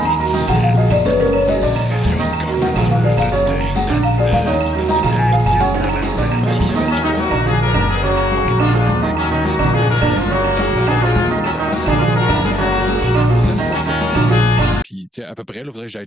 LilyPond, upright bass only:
\new Staff \with { instrumentName = "Upright bass" } { \clef bass \time 4/4 \key ees \minor \tempo 4 = 211 ees,4. bes,,4. ges,,4~ | ges,,4. bes,,4. ees,4~ | ees,4. bes,,4. ges,,4~ | ges,,4. bes,,4. ees,4~ |
ees,4. bes,,4. ges,,4~ | ges,,4. bes,,4. ees,4~ | ees,4. bes,,4. ges,,4~ | ges,,4. bes,,4. ees,4~ |
ees,4. bes,,4. ges,,4~ | ges,,4. bes,,4. ees,4~ | ees,4. bes,,4. ges,,4~ | ges,,4. bes,,4. ees,4~ |
ees,4. bes,,4. ges,,4 | }